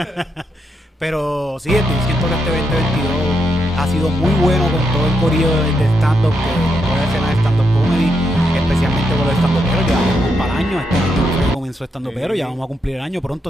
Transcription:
1.69 B0 B1
2.20 D1 D2
2.69 B0 B1
2.96 F1 F2
4.24 D1 D2
4.75 B0 B1
5.26 D1 D2
5.78 A1 A2
6.30 B0 B1
6.56 E1 E2
6.82 B0 B1
7.32 A1 A2
7.83 F1 F2
8.34 E1 E2
8.85 B0 B1
9.37 E1 E2
9.62 B0 B1
9.87 B0 B1, kick, floor tom, crash
10.14 B0 B1, floor tom
10.90 F#1 F#2, snare
11.15 E1 E2, kick, floor tom
11.41 B0 B1, kick, floor tom

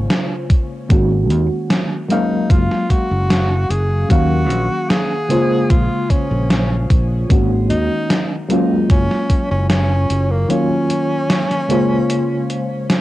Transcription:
Already playing: C#3 G#3 A#3 C#4 F4 C5
0.10 snare, closed hi-hat
0.50 kick, closed hi-hat
0.89 G#1 D#3 G#3 A#3 C#4 F#4, kick, closed hi-hat
1.30 D#2, closed hi-hat
1.70 snare, closed hi-hat
2.09 F#3 G#3 A#3 C#4 D#4 F5, closed hi-hat
2.50 F#1 F4, kick, closed hi-hat
2.71 snare
2.90 F#4, kick, closed hi-hat
3.11 F#1
3.30 snare, closed hi-hat
3.70 F#1 G#4, closed hi-hat
4.09 D#2 D#3 F#3 A#3 C#4 F#4 F5, kick, closed hi-hat
4.50 A#1, closed hi-hat
4.90 G#4, snare, closed hi-hat
5.28 C#3 G#3 A#3 F4 C5, closed hi-hat
5.70 A#1 F4, kick, closed hi-hat
6.10 C#4, kick, closed hi-hat
6.31 A#1
6.50 snare, closed hi-hat
6.90 A#1, kick, closed hi-hat
7.29 G#1 D#3 G#3 A#3 C#4 F#4, kick, closed hi-hat
7.70 D#2 D#4, closed hi-hat
8.10 snare, closed hi-hat
8.49 F#3 G#3 A#3 C#4 F4, closed hi-hat
8.90 F#1 C#4, kick, closed hi-hat
9.11 snare
9.30 kick, closed hi-hat
9.51 F#1 C#4
9.70 C#4, snare, closed hi-hat
10.10 F#1, closed hi-hat
10.31 A#3
10.48 D#3 F#3 A#3 C#4 F4, closed hi-hat
10.90 closed hi-hat
11.30 snare, closed hi-hat
11.51 snare, closed hi-hat
11.68 C#3 G#3 A#3 F4 C5, closed hi-hat
12.10 closed hi-hat
12.50 closed hi-hat
12.90 snare, closed hi-hat

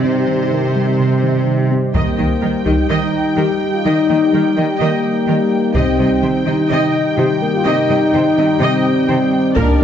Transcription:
Already playing: C3 G3 D#4 G4 C5
0.05 C3 C5
0.28 D#3
0.52 D#3 A#4
0.76 G3
0.99 C3
1.23 D#3
1.47 D#3
1.71 C4
1.95 D#3 G3 A#3 D#4 G4 D#5 G5, taiko
2.17 D#3 A#3 D#5
2.42 D#3 G3 A#4
2.65 D#3 G3 D#4 G4 D#5, taiko
2.90 D#3 D#4 D#5
3.37 D#3 G3 G4 A#4
3.74 F4
3.85 D#3 D#4 D#5
4.09 D#3 A#3 D#5
4.33 D#3 G3 A#4
4.57 D#3 G3 D#5
4.79 D#3 A#3 D#5
5.28 D#3 G3 A#4
5.74 C3 G3 C4 D#4 G4 D#5 G5, taiko
5.99 C3 G3 D#5
6.22 C3 D#3 C5
6.46 C3 D#3 D#4 D#5
6.70 C3 D#4 D#5
7.18 C3 D#3 G4 C5
7.42 A#3 A#4
7.55 F4
7.66 C3 D#4 D#5
7.89 C3 G3 D#5
8.13 C3 D#3 C5
8.37 C3 D#3 D#5
8.61 C3 C4 D#5
9.08 C3 D#3 C5
9.56 A#2 F3 A#3 D4 F4 A#4 D5, taiko
9.80 F4 A#4

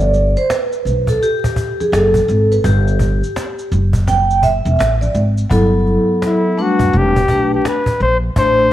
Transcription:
Already playing: G1 D5
0.00 high conga, maracas
0.14 cajon slap, low conga, maracas
0.37 C5, maracas
0.50 B4, cajon slap, maracas
0.72 maracas
0.85 B1, cajon slap, low conga, maracas
1.07 A4, cajon bass, maracas
1.21 G4, cajon slap, maracas
1.44 cajon bass, maracas
1.56 cajon bass, maracas
1.80 G#4, high conga, maracas
1.92 F#1 A4, cajon slap, maracas
2.14 cajon bass, high conga, maracas
2.28 G#1, cajon slap, low conga, maracas
2.52 B4, maracas
2.64 G1 G4, cajon bass, maracas
2.88 maracas
2.99 cajon bass, high conga, low conga, maracas
3.23 maracas
3.36 cajon slap, maracas
3.59 maracas
3.72 F#1, cajon slap, low conga, maracas
3.93 cajon bass, maracas
4.07 G5, cajon bass, cajon slap, high conga, maracas
4.30 maracas
4.43 E5, cajon bass, maracas
4.65 E1, high conga, maracas
4.79 A1, cajon slap, maracas
5.01 D5, high conga, maracas
5.15 G#1, cajon slap, low conga, maracas
5.38 maracas
5.50 G1 F#3 B3 E4 A4, cajon bass
5.86 cajon slap
6.22 cajon slap
6.26 E4
6.57 G3 A3 D4 F#4 B4, cajon slap
6.79 F#1, cajon bass
6.93 E1, cajon slap
6.98 G4
7.16 cajon bass
7.28 B1 A3 D4 G4 B4, cajon bass
7.55 G4
7.65 B4, cajon slap
7.86 cajon bass
8.00 A#1 C5, cajon slap
8.36 A1 A3 D4 G4 C5, cajon bass

